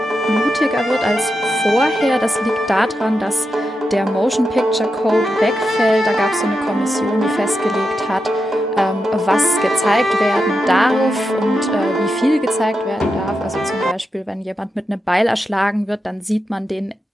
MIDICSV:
0, 0, Header, 1, 4, 480
1, 0, Start_track
1, 0, Key_signature, -1, "minor"
1, 0, Tempo, 526316
1, 349, Time_signature, 4, 2, 24, 8
1, 12693, End_track
2, 0, Start_track
2, 0, Title_t, "Horsehead fiddle"
2, 0, Program_c, 0, 110
2, 0, Note_on_c, 0, 74, 93
2, 710, Note_on_c, 0, 77, 94
2, 724, Note_off_c, 0, 74, 0
2, 1068, Note_on_c, 0, 79, 102
2, 1082, Note_off_c, 0, 77, 0
2, 1830, Note_on_c, 0, 77, 65
2, 1844, Note_off_c, 0, 79, 0
2, 1904, Note_on_c, 0, 74, 90
2, 1918, Note_off_c, 0, 77, 0
2, 2635, Note_on_c, 0, 62, 73
2, 2648, Note_off_c, 0, 74, 0
2, 3723, Note_off_c, 0, 62, 0
2, 4662, Note_on_c, 0, 65, 99
2, 4782, Note_on_c, 0, 67, 96
2, 4795, Note_off_c, 0, 65, 0
2, 4908, Note_on_c, 0, 69, 102
2, 4922, Note_off_c, 0, 67, 0
2, 5147, Note_off_c, 0, 69, 0
2, 5160, Note_on_c, 0, 69, 108
2, 5376, Note_off_c, 0, 69, 0
2, 5394, Note_on_c, 0, 69, 101
2, 5637, Note_on_c, 0, 67, 103
2, 5651, Note_off_c, 0, 69, 0
2, 5767, Note_on_c, 0, 65, 91
2, 5781, Note_off_c, 0, 67, 0
2, 5885, Note_on_c, 0, 62, 90
2, 5899, Note_off_c, 0, 65, 0
2, 6114, Note_off_c, 0, 62, 0
2, 6119, Note_on_c, 0, 60, 97
2, 6556, Note_off_c, 0, 60, 0
2, 6582, Note_on_c, 0, 62, 94
2, 6718, Note_on_c, 0, 65, 85
2, 6732, Note_off_c, 0, 62, 0
2, 6837, Note_on_c, 0, 67, 97
2, 6850, Note_off_c, 0, 65, 0
2, 7546, Note_off_c, 0, 67, 0
2, 8493, Note_on_c, 0, 62, 101
2, 8608, Note_on_c, 0, 65, 100
2, 8622, Note_off_c, 0, 62, 0
2, 8723, Note_on_c, 0, 67, 108
2, 8736, Note_off_c, 0, 65, 0
2, 8969, Note_off_c, 0, 67, 0
2, 8975, Note_on_c, 0, 67, 108
2, 9451, Note_on_c, 0, 65, 100
2, 9464, Note_off_c, 0, 67, 0
2, 9566, Note_on_c, 0, 62, 91
2, 9580, Note_off_c, 0, 65, 0
2, 9707, Note_on_c, 0, 60, 93
2, 9721, Note_off_c, 0, 62, 0
2, 9950, Note_on_c, 0, 57, 96
2, 9964, Note_off_c, 0, 60, 0
2, 10180, Note_off_c, 0, 57, 0
2, 10185, Note_on_c, 0, 57, 79
2, 10405, Note_off_c, 0, 57, 0
2, 10433, Note_on_c, 0, 60, 89
2, 10518, Note_on_c, 0, 65, 66
2, 10532, Note_off_c, 0, 60, 0
2, 10545, Note_on_c, 0, 62, 84
2, 10559, Note_off_c, 0, 65, 0
2, 10675, Note_on_c, 0, 65, 91
2, 10689, Note_off_c, 0, 62, 0
2, 11390, Note_off_c, 0, 65, 0
2, 12354, Note_on_c, 0, 67, 89
2, 12488, Note_on_c, 0, 69, 92
2, 12502, Note_off_c, 0, 67, 0
2, 12606, Note_on_c, 0, 72, 102
2, 12620, Note_off_c, 0, 69, 0
2, 12693, Note_off_c, 0, 72, 0
2, 12693, End_track
3, 0, Start_track
3, 0, Title_t, "Shamisen"
3, 0, Program_c, 1, 106
3, 93, Note_on_c, 1, 50, 72
3, 99, Note_on_c, 1, 57, 76
3, 197, Note_off_c, 1, 50, 0
3, 200, Note_off_c, 1, 57, 0
3, 212, Note_on_c, 1, 50, 70
3, 218, Note_on_c, 1, 57, 75
3, 317, Note_off_c, 1, 50, 0
3, 320, Note_off_c, 1, 57, 0
3, 331, Note_on_c, 1, 50, 95
3, 337, Note_on_c, 1, 57, 81
3, 532, Note_off_c, 1, 50, 0
3, 533, Note_off_c, 1, 57, 0
3, 575, Note_on_c, 1, 50, 66
3, 581, Note_on_c, 1, 57, 61
3, 775, Note_off_c, 1, 50, 0
3, 775, Note_off_c, 1, 57, 0
3, 820, Note_on_c, 1, 50, 89
3, 823, Note_on_c, 1, 57, 86
3, 1017, Note_off_c, 1, 50, 0
3, 1017, Note_off_c, 1, 57, 0
3, 1058, Note_on_c, 1, 50, 63
3, 1067, Note_on_c, 1, 57, 57
3, 1257, Note_off_c, 1, 50, 0
3, 1258, Note_off_c, 1, 57, 0
3, 1300, Note_on_c, 1, 50, 85
3, 1303, Note_on_c, 1, 57, 86
3, 1497, Note_off_c, 1, 50, 0
3, 1497, Note_off_c, 1, 57, 0
3, 1536, Note_on_c, 1, 50, 69
3, 1540, Note_on_c, 1, 57, 73
3, 1639, Note_off_c, 1, 50, 0
3, 1641, Note_off_c, 1, 57, 0
3, 1657, Note_on_c, 1, 50, 70
3, 1661, Note_on_c, 1, 57, 72
3, 1760, Note_off_c, 1, 50, 0
3, 1760, Note_off_c, 1, 57, 0
3, 1784, Note_on_c, 1, 50, 84
3, 1790, Note_on_c, 1, 57, 82
3, 1979, Note_off_c, 1, 50, 0
3, 1981, Note_off_c, 1, 57, 0
3, 2021, Note_on_c, 1, 50, 65
3, 2025, Note_on_c, 1, 57, 65
3, 2121, Note_off_c, 1, 57, 0
3, 2122, Note_off_c, 1, 50, 0
3, 2139, Note_on_c, 1, 50, 67
3, 2145, Note_on_c, 1, 57, 75
3, 2241, Note_off_c, 1, 50, 0
3, 2242, Note_off_c, 1, 57, 0
3, 2271, Note_on_c, 1, 50, 83
3, 2275, Note_on_c, 1, 57, 82
3, 2463, Note_off_c, 1, 57, 0
3, 2464, Note_off_c, 1, 50, 0
3, 2509, Note_on_c, 1, 50, 63
3, 2515, Note_on_c, 1, 57, 63
3, 2702, Note_off_c, 1, 50, 0
3, 2703, Note_off_c, 1, 57, 0
3, 2738, Note_on_c, 1, 50, 75
3, 2745, Note_on_c, 1, 57, 81
3, 2936, Note_off_c, 1, 50, 0
3, 2937, Note_off_c, 1, 57, 0
3, 2978, Note_on_c, 1, 50, 64
3, 2987, Note_on_c, 1, 57, 61
3, 3177, Note_off_c, 1, 50, 0
3, 3178, Note_off_c, 1, 57, 0
3, 3221, Note_on_c, 1, 50, 95
3, 3227, Note_on_c, 1, 57, 97
3, 3417, Note_off_c, 1, 50, 0
3, 3420, Note_off_c, 1, 57, 0
3, 3475, Note_on_c, 1, 50, 82
3, 3477, Note_on_c, 1, 57, 74
3, 3567, Note_off_c, 1, 57, 0
3, 3569, Note_off_c, 1, 50, 0
3, 3589, Note_on_c, 1, 50, 75
3, 3594, Note_on_c, 1, 57, 62
3, 3685, Note_off_c, 1, 50, 0
3, 3686, Note_off_c, 1, 57, 0
3, 3710, Note_on_c, 1, 50, 105
3, 3713, Note_on_c, 1, 57, 95
3, 3901, Note_off_c, 1, 50, 0
3, 3902, Note_off_c, 1, 57, 0
3, 3944, Note_on_c, 1, 50, 75
3, 3948, Note_on_c, 1, 57, 82
3, 4042, Note_off_c, 1, 50, 0
3, 4044, Note_off_c, 1, 57, 0
3, 4059, Note_on_c, 1, 50, 81
3, 4063, Note_on_c, 1, 57, 77
3, 4160, Note_off_c, 1, 50, 0
3, 4160, Note_off_c, 1, 57, 0
3, 4177, Note_on_c, 1, 50, 101
3, 4180, Note_on_c, 1, 57, 113
3, 4375, Note_off_c, 1, 50, 0
3, 4375, Note_off_c, 1, 57, 0
3, 4414, Note_on_c, 1, 50, 89
3, 4419, Note_on_c, 1, 57, 98
3, 4517, Note_off_c, 1, 50, 0
3, 4519, Note_off_c, 1, 57, 0
3, 4535, Note_on_c, 1, 50, 73
3, 4539, Note_on_c, 1, 57, 77
3, 4635, Note_off_c, 1, 50, 0
3, 4636, Note_off_c, 1, 57, 0
3, 4644, Note_on_c, 1, 50, 94
3, 4649, Note_on_c, 1, 57, 90
3, 4848, Note_off_c, 1, 50, 0
3, 4848, Note_off_c, 1, 57, 0
3, 4888, Note_on_c, 1, 50, 73
3, 4895, Note_on_c, 1, 57, 73
3, 4993, Note_off_c, 1, 50, 0
3, 4996, Note_off_c, 1, 57, 0
3, 5005, Note_on_c, 1, 50, 69
3, 5013, Note_on_c, 1, 57, 71
3, 5113, Note_off_c, 1, 50, 0
3, 5114, Note_off_c, 1, 57, 0
3, 5125, Note_on_c, 1, 50, 88
3, 5131, Note_on_c, 1, 57, 93
3, 5328, Note_off_c, 1, 50, 0
3, 5328, Note_off_c, 1, 57, 0
3, 5366, Note_on_c, 1, 50, 73
3, 5371, Note_on_c, 1, 57, 75
3, 5568, Note_off_c, 1, 50, 0
3, 5568, Note_off_c, 1, 57, 0
3, 5601, Note_on_c, 1, 50, 97
3, 5602, Note_on_c, 1, 57, 92
3, 5803, Note_off_c, 1, 57, 0
3, 5805, Note_off_c, 1, 50, 0
3, 5841, Note_on_c, 1, 50, 71
3, 5844, Note_on_c, 1, 57, 70
3, 6044, Note_off_c, 1, 57, 0
3, 6045, Note_off_c, 1, 50, 0
3, 6083, Note_on_c, 1, 50, 97
3, 6090, Note_on_c, 1, 57, 93
3, 6285, Note_off_c, 1, 50, 0
3, 6286, Note_off_c, 1, 57, 0
3, 6335, Note_on_c, 1, 50, 73
3, 6337, Note_on_c, 1, 57, 69
3, 6433, Note_off_c, 1, 57, 0
3, 6435, Note_off_c, 1, 50, 0
3, 6457, Note_on_c, 1, 50, 76
3, 6466, Note_on_c, 1, 57, 79
3, 6555, Note_off_c, 1, 50, 0
3, 6557, Note_off_c, 1, 57, 0
3, 6577, Note_on_c, 1, 50, 96
3, 6584, Note_on_c, 1, 57, 93
3, 6772, Note_off_c, 1, 50, 0
3, 6772, Note_off_c, 1, 57, 0
3, 6813, Note_on_c, 1, 50, 69
3, 6819, Note_on_c, 1, 57, 74
3, 6913, Note_off_c, 1, 50, 0
3, 6914, Note_off_c, 1, 57, 0
3, 6925, Note_on_c, 1, 50, 78
3, 6933, Note_on_c, 1, 57, 70
3, 7030, Note_off_c, 1, 50, 0
3, 7031, Note_off_c, 1, 57, 0
3, 7058, Note_on_c, 1, 50, 89
3, 7061, Note_on_c, 1, 57, 94
3, 7250, Note_off_c, 1, 57, 0
3, 7251, Note_off_c, 1, 50, 0
3, 7298, Note_on_c, 1, 50, 75
3, 7302, Note_on_c, 1, 57, 78
3, 7490, Note_off_c, 1, 50, 0
3, 7492, Note_off_c, 1, 57, 0
3, 7532, Note_on_c, 1, 50, 119
3, 7533, Note_on_c, 1, 57, 116
3, 7726, Note_off_c, 1, 57, 0
3, 7727, Note_off_c, 1, 50, 0
3, 7771, Note_on_c, 1, 50, 98
3, 7773, Note_on_c, 1, 57, 91
3, 7966, Note_off_c, 1, 50, 0
3, 7966, Note_off_c, 1, 57, 0
3, 8002, Note_on_c, 1, 57, 123
3, 8008, Note_on_c, 1, 64, 116
3, 8202, Note_off_c, 1, 57, 0
3, 8203, Note_off_c, 1, 64, 0
3, 8249, Note_on_c, 1, 57, 91
3, 8254, Note_on_c, 1, 64, 99
3, 8349, Note_off_c, 1, 57, 0
3, 8351, Note_off_c, 1, 64, 0
3, 8373, Note_on_c, 1, 57, 79
3, 8377, Note_on_c, 1, 64, 72
3, 8471, Note_off_c, 1, 57, 0
3, 8471, Note_off_c, 1, 64, 0
3, 8487, Note_on_c, 1, 57, 94
3, 8491, Note_on_c, 1, 64, 99
3, 8683, Note_off_c, 1, 57, 0
3, 8686, Note_off_c, 1, 64, 0
3, 8725, Note_on_c, 1, 57, 72
3, 8729, Note_on_c, 1, 64, 74
3, 8827, Note_off_c, 1, 57, 0
3, 8827, Note_off_c, 1, 64, 0
3, 8848, Note_on_c, 1, 57, 77
3, 8856, Note_on_c, 1, 64, 70
3, 8949, Note_off_c, 1, 57, 0
3, 8950, Note_off_c, 1, 64, 0
3, 8972, Note_on_c, 1, 57, 98
3, 8977, Note_on_c, 1, 64, 104
3, 9166, Note_off_c, 1, 57, 0
3, 9169, Note_off_c, 1, 64, 0
3, 9210, Note_on_c, 1, 57, 71
3, 9215, Note_on_c, 1, 64, 80
3, 9405, Note_off_c, 1, 57, 0
3, 9407, Note_off_c, 1, 64, 0
3, 9448, Note_on_c, 1, 57, 106
3, 9454, Note_on_c, 1, 64, 90
3, 9645, Note_off_c, 1, 57, 0
3, 9646, Note_off_c, 1, 64, 0
3, 9694, Note_on_c, 1, 57, 74
3, 9700, Note_on_c, 1, 64, 70
3, 9888, Note_off_c, 1, 57, 0
3, 9889, Note_off_c, 1, 64, 0
3, 9936, Note_on_c, 1, 57, 94
3, 9941, Note_on_c, 1, 64, 89
3, 10129, Note_off_c, 1, 57, 0
3, 10130, Note_off_c, 1, 64, 0
3, 10175, Note_on_c, 1, 57, 75
3, 10179, Note_on_c, 1, 64, 81
3, 10272, Note_off_c, 1, 57, 0
3, 10274, Note_off_c, 1, 64, 0
3, 10302, Note_on_c, 1, 57, 72
3, 10307, Note_on_c, 1, 64, 64
3, 10396, Note_off_c, 1, 57, 0
3, 10397, Note_off_c, 1, 64, 0
3, 10411, Note_on_c, 1, 57, 92
3, 10415, Note_on_c, 1, 64, 88
3, 10607, Note_off_c, 1, 64, 0
3, 10608, Note_off_c, 1, 57, 0
3, 10649, Note_on_c, 1, 57, 65
3, 10657, Note_on_c, 1, 64, 74
3, 10751, Note_off_c, 1, 57, 0
3, 10753, Note_off_c, 1, 64, 0
3, 10782, Note_on_c, 1, 57, 72
3, 10784, Note_on_c, 1, 64, 75
3, 10877, Note_off_c, 1, 64, 0
3, 10878, Note_off_c, 1, 57, 0
3, 10899, Note_on_c, 1, 57, 87
3, 10902, Note_on_c, 1, 64, 77
3, 11092, Note_off_c, 1, 57, 0
3, 11092, Note_off_c, 1, 64, 0
3, 11133, Note_on_c, 1, 57, 73
3, 11138, Note_on_c, 1, 64, 73
3, 11330, Note_off_c, 1, 64, 0
3, 11331, Note_off_c, 1, 57, 0
3, 11373, Note_on_c, 1, 57, 120
3, 11376, Note_on_c, 1, 64, 102
3, 11571, Note_off_c, 1, 57, 0
3, 11571, Note_off_c, 1, 64, 0
3, 11619, Note_on_c, 1, 57, 93
3, 11621, Note_on_c, 1, 64, 86
3, 11814, Note_off_c, 1, 64, 0
3, 11815, Note_off_c, 1, 57, 0
3, 11857, Note_on_c, 1, 48, 107
3, 11859, Note_on_c, 1, 55, 117
3, 12054, Note_off_c, 1, 55, 0
3, 12055, Note_off_c, 1, 48, 0
3, 12109, Note_on_c, 1, 48, 87
3, 12114, Note_on_c, 1, 55, 89
3, 12205, Note_off_c, 1, 48, 0
3, 12205, Note_off_c, 1, 55, 0
3, 12229, Note_on_c, 1, 48, 69
3, 12236, Note_on_c, 1, 55, 73
3, 12326, Note_off_c, 1, 48, 0
3, 12327, Note_off_c, 1, 55, 0
3, 12348, Note_on_c, 1, 48, 95
3, 12357, Note_on_c, 1, 55, 101
3, 12541, Note_off_c, 1, 48, 0
3, 12546, Note_off_c, 1, 55, 0
3, 12591, Note_on_c, 1, 48, 73
3, 12596, Note_on_c, 1, 55, 80
3, 12687, Note_off_c, 1, 48, 0
3, 12690, Note_off_c, 1, 55, 0
3, 12693, End_track
4, 0, Start_track
4, 0, Title_t, "Frame drum"
4, 11865, Note_on_c, 9, 64, 87
4, 11956, Note_off_c, 9, 64, 0
4, 12109, Note_on_c, 9, 64, 26
4, 12200, Note_off_c, 9, 64, 0
4, 12345, Note_on_c, 9, 64, 59
4, 12436, Note_off_c, 9, 64, 0
4, 12590, Note_on_c, 9, 64, 25
4, 12681, Note_off_c, 9, 64, 0
4, 12693, End_track
0, 0, End_of_file